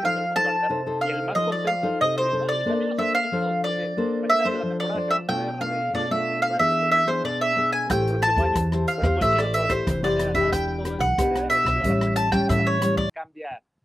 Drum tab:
HH |----------------|----------------|----------------|xxxxx-x-x-xxxxxx|
SD |----------------|----------------|----------------|r-r-rr-r-r-rr-r-|
BD |----------------|----------------|----------------|o--oo--oo--oo--o|

HH |x-xxxxx-x-x-x-x-|
SD |r-r-rr-r-r-rr-r-|
BD |o--oo--oo--oo--o|